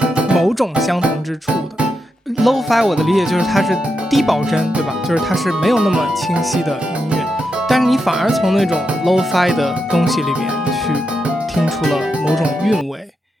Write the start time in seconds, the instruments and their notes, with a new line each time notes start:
0.00 nylon-string guitar B3 D4 E4, cavaquinho D5, flute G5, pandeiro
0.15 nylon-string guitar B3 D4 E4, cavaquinho B4 D5 E5, flute G5, pandeiro
0.28 nylon-string guitar B3 D4 E4, cavaquinho B4 D5 E5, flute G5, pandeiro
0.75 nylon-string guitar B3 D4 E4, cavaquinho B4 D5 E5, flute G5, pandeiro
1.01 nylon-string guitar B3 D4 E4, cavaquinho B4 D5 E5, flute G5, pandeiro
1.48 nylon-string guitar A3 C#4 E4, cavaquinho G4 A4 C#5, flute A5, pandeiro
1.78 nylon-string guitar A3 C#4 E4, cavaquinho G4 A4 C#5, flute A5, pandeiro
2.37 nylon-string guitar D3, cavaquinho D4 A4 C#5 F#5, flute F#5, pandeiro
2.51 cavaquinho A4 C#5 F#5, pandeiro
2.64 muted cavaquinho stroke, pandeiro
2.78 cavaquinho A4 C#5 F#5, pandeiro
2.96 nylon-string guitar A2 A3 C#4 F#4, flute B5, pandeiro
3.11 cavaquinho A4 C#5 F#5, pandeiro
3.23 nylon-string guitar A3 C#4 F#4, cavaquinho D4 A4 C#5 F#5, flute A5, pandeiro
3.38 nylon-string guitar A3 C#4 F#4, cavaquinho A4 C#5 F#5, pandeiro
3.56 nylon-string guitar D3, cavaquinho D4 A4 C#5 F#5, pandeiro
3.71 cavaquinho A4 C#5 F#5, pandeiro
3.84 nylon-string guitar A3 C#4 F#4, flute G5, muted cavaquinho stroke, pandeiro
3.98 cavaquinho A4 C#5 F#5, pandeiro
4.15 nylon-string guitar A2 A3 C#4 F#4, cavaquinho D4 A4 C#5 F#5, flute F#5, pandeiro
4.31 pandeiro
4.43 cavaquinho D4 A4 C#5 F#5, pandeiro
4.57 cavaquinho A4 C#5 F#5, pandeiro
4.74 nylon-string guitar G#2 F#3 B3 D#4, cavaquinho F#4 G#4 B4 D#5, flute G#5, pandeiro
4.90 nylon-string guitar F#3 B3 D#4, cavaquinho G#4 B4 D#5, pandeiro
5.04 muted cavaquinho stroke, pandeiro
5.17 nylon-string guitar F#3 B3 D#4, cavaquinho G#4 B4 D#5, pandeiro
5.34 nylon-string guitar D#3, flute C#6, pandeiro
5.50 cavaquinho G#4 B4 D#5, pandeiro
5.63 nylon-string guitar F#3 B3 D#4, cavaquinho F#4 G#4 B4 D#5, pandeiro
5.77 cavaquinho G#4 B4 D#5, pandeiro
5.93 nylon-string guitar G2 F3 B3 E4, cavaquinho D4 G4 B4 F5, flute B5, pandeiro
6.09 cavaquinho F5, pandeiro
6.22 flute A5, muted cavaquinho stroke, pandeiro
6.33 nylon-string guitar F3 B3 E4, cavaquinho G4 B4 F5, pandeiro
6.51 nylon-string guitar D3, cavaquinho D4 G4 B4 F5, flute G5, pandeiro
6.67 nylon-string guitar F3 B3 E4, pandeiro
6.79 cavaquinho D4 G4 B4 F5, pandeiro
6.93 nylon-string guitar E3 A3 C#4, cavaquinho G4 B4 F5, pandeiro
7.09 nylon-string guitar F#2, cavaquinho F#4 A4 C#5 E5, flute A5, pandeiro
7.26 cavaquinho A4 C#5 E5, pandeiro
7.39 flute B5, muted cavaquinho stroke, pandeiro
7.52 cavaquinho A4 C#5 E5, flute C#6, pandeiro
7.70 nylon-string guitar C#3 E3 A3 C#4, pandeiro
7.85 cavaquinho A4 C#5 E5, pandeiro
7.97 cavaquinho F#4 A4 C#5 E5, pandeiro
8.11 nylon-string guitar E3 A3 C#4, cavaquinho A4 C#5 E5, pandeiro
8.27 nylon-string guitar F#2, cavaquinho F#4 A4 C#5 E5, pandeiro
8.32 flute E5
8.43 cavaquinho A4 C#5 E5, pandeiro
8.57 nylon-string guitar E3 A3 C#4, flute F#5, muted cavaquinho stroke, pandeiro
8.70 cavaquinho A4 C#5 E5, pandeiro
8.88 nylon-string guitar C#3 E3 A3 C#4, cavaquinho F#4 A4 C#5 E5, flute F#5, pandeiro
9.04 pandeiro
9.16 nylon-string guitar E3 A3 C#4, cavaquinho F#4 A4 C#5 E5, pandeiro
9.30 cavaquinho A4 C#5 E5, pandeiro
9.46 nylon-string guitar G#2 F#3 A#3 C4, cavaquinho F#4 G#4 C5 D#5, flute F#5, pandeiro
9.61 cavaquinho G#4 C5 D#5, pandeiro
9.76 muted cavaquinho stroke, pandeiro
9.89 nylon-string guitar F#3 A#3 C4, cavaquinho G#4 C5 D#5, pandeiro
10.06 nylon-string guitar D#3, flute C6, pandeiro
10.22 cavaquinho G#4 C5 D#5, pandeiro
10.34 nylon-string guitar F#3 A#3 C4, cavaquinho F#4 G#4 C5 D#5, pandeiro
10.38 flute G#5
10.48 cavaquinho G#4 C5 D#5, pandeiro
10.65 nylon-string guitar G#2, cavaquinho F#4 G#4 C5 D#5, pandeiro
10.80 nylon-string guitar F#3 A#3 C4, cavaquinho G#4 C5 D#5, pandeiro
10.94 muted cavaquinho stroke, pandeiro
11.08 nylon-string guitar F#3 A#3 C4, cavaquinho G#4 C5 D#5, pandeiro
11.25 nylon-string guitar D#3, cavaquinho F#4 G#4 C5 D#5, flute F5, pandeiro
11.40 pandeiro
11.53 nylon-string guitar F#3 A#3 C4, cavaquinho F#4 G#4 C5 D#5, flute D#5, pandeiro
11.68 cavaquinho G#4 C5 D#5, flute G5, pandeiro
11.84 nylon-string guitar G2 B3 D4, cavaquinho F#4 G4 B4 D5, mandolin G4, pandeiro
12.00 cavaquinho G4 B4 D5, flute F#5, pandeiro
12.14 flute A5, muted cavaquinho stroke, pandeiro
12.26 nylon-string guitar F#3 B3 D4, cavaquinho G4 B4 D5, flute E5, pandeiro
12.44 nylon-string guitar D3, flute F#5, pandeiro
12.59 nylon-string guitar B3 D4, cavaquinho G4 B4 D5, flute G5, pandeiro
12.72 cavaquinho F#4 G4 B4 D5, flute A5, pandeiro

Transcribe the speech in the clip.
某种相同之处的？low-fi 我的理解就是它是低保真，对吧？就是它是没有那么清晰的音乐，但是你反而从那种 low-fi 的东西里边去 听出了某种韵味，